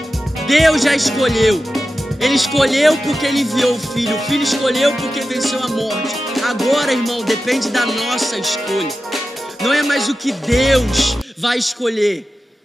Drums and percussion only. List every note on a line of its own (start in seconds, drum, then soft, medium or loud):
0.03 closed hi-hat soft
0.03 tambourine soft
0.13 kick loud
0.13 closed hi-hat medium
0.13 tambourine medium
0.26 kick medium
0.26 tambourine soft
0.36 closed hi-hat medium
0.36 tambourine soft
0.50 closed hi-hat soft
0.59 kick loud
0.59 closed hi-hat medium
0.59 tambourine medium
0.73 tambourine soft
0.82 snare loud
0.82 closed hi-hat medium
0.82 tambourine soft
1.05 snare medium
1.05 closed hi-hat medium
1.05 tambourine medium
1.19 closed hi-hat soft
1.19 tambourine soft
1.29 kick medium
1.29 closed hi-hat medium
1.29 tambourine soft
1.42 kick medium
1.42 tambourine soft
1.52 closed hi-hat medium
1.52 tambourine medium
1.65 closed hi-hat soft
1.65 tambourine soft
1.75 snare loud
1.75 closed hi-hat medium
1.75 tambourine soft
1.88 tambourine soft
1.98 kick medium
1.98 closed hi-hat medium
1.98 tambourine medium
2.11 kick medium
2.11 tambourine soft
2.21 closed hi-hat medium
2.21 tambourine soft
2.35 snare soft
2.44 closed hi-hat medium
2.44 tambourine medium
2.57 kick medium
2.57 tambourine soft
2.67 snare loud
2.67 closed hi-hat medium
2.67 tambourine soft
2.80 closed hi-hat soft
2.90 snare soft
2.90 closed hi-hat medium
2.90 tambourine medium
3.04 snare soft
3.04 tambourine soft
3.13 kick loud
3.13 closed hi-hat medium
3.13 tambourine soft
3.27 tambourine soft
3.37 closed hi-hat medium
3.37 tambourine medium
3.50 closed hi-hat soft
3.50 tambourine soft
3.59 snare loud
3.59 clap loud
3.59 closed hi-hat medium
3.59 tambourine soft
3.73 closed hi-hat soft
3.73 tambourine soft
3.83 kick loud
3.83 closed hi-hat medium
3.83 tambourine medium
3.96 kick loud
3.96 tambourine soft
4.06 closed hi-hat medium
4.06 tambourine soft
4.19 closed hi-hat soft
4.28 kick loud
4.28 closed hi-hat medium
4.28 tambourine medium
4.42 tambourine soft
4.52 snare loud
4.52 clap loud
4.52 closed hi-hat medium
4.52 tambourine soft
4.74 closed hi-hat medium
4.74 tambourine medium
4.88 tambourine soft
4.98 kick loud
4.98 closed hi-hat medium
4.98 tambourine soft
5.11 tambourine soft
5.21 closed hi-hat medium
5.21 tambourine medium
5.35 tambourine soft
5.44 snare loud
5.44 clap loud
5.44 closed hi-hat medium
5.44 tambourine soft
5.58 tambourine soft
5.67 kick loud
5.67 closed hi-hat medium
5.67 tambourine medium
5.80 kick medium
5.80 tambourine soft
5.90 closed hi-hat loud
5.90 tambourine soft
6.04 snare medium
6.13 closed hi-hat medium
6.13 tambourine medium
6.27 closed hi-hat soft
6.27 tambourine soft
6.36 snare loud
6.36 clap medium
6.36 closed hi-hat medium
6.36 tambourine soft
6.49 closed hi-hat soft
6.59 snare loud
6.59 closed hi-hat medium
6.59 tambourine medium
6.72 snare loud
6.72 closed hi-hat medium
6.72 tambourine soft
6.82 kick loud
6.82 closed hi-hat medium
6.82 tambourine soft
6.96 tambourine soft
7.06 closed hi-hat medium
7.06 tambourine medium
7.19 closed hi-hat soft
7.19 tambourine soft
7.28 snare loud
7.28 clap loud
7.28 closed hi-hat medium
7.28 tambourine soft
7.42 closed hi-hat soft
7.42 tambourine soft
7.51 snare loud
7.51 closed hi-hat medium
7.51 tambourine medium
7.64 snare loud
7.64 closed hi-hat medium
7.64 tambourine soft
7.75 snare loud
7.75 closed hi-hat medium
7.75 tambourine soft
7.88 snare loud
7.88 closed hi-hat medium
7.98 kick medium
7.98 closed hi-hat medium
7.98 tambourine medium
8.11 tambourine soft
8.21 snare loud
8.21 clap loud
8.21 closed hi-hat medium
8.21 tambourine soft
8.44 closed hi-hat medium
8.44 tambourine medium
8.57 tambourine soft
8.67 kick loud
8.67 closed hi-hat loud
8.67 tambourine soft
8.80 tambourine soft
8.89 closed hi-hat medium
8.89 tambourine medium
9.04 tambourine soft
9.13 snare loud
9.13 clap loud
9.13 closed hi-hat medium
9.13 tambourine soft
9.27 tambourine soft
9.36 kick loud
9.36 closed hi-hat medium
9.36 tambourine medium
9.49 kick loud
9.49 tambourine soft
9.59 closed hi-hat medium
9.59 tambourine soft
9.73 snare soft
9.82 kick loud
9.82 closed hi-hat medium
9.82 tambourine medium
9.96 tambourine soft
10.29 snare medium
10.43 snare medium
10.52 kick loud
10.52 closed hi-hat medium
10.52 crash medium
10.52 tambourine soft
10.65 tambourine soft
10.75 closed hi-hat medium
10.75 tambourine medium
10.88 closed hi-hat soft
10.88 tambourine soft
10.98 snare loud
10.98 clap loud
10.98 closed hi-hat medium
10.98 tambourine soft
11.11 closed hi-hat soft
11.11 tambourine soft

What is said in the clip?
Deus já escolheu. Ele escolheu porque ele enviou o filho. O filho escolheu porque venceu a morte. Agora, irmão, depende da nossa escolha. Não é mais o que Deus vai escolher,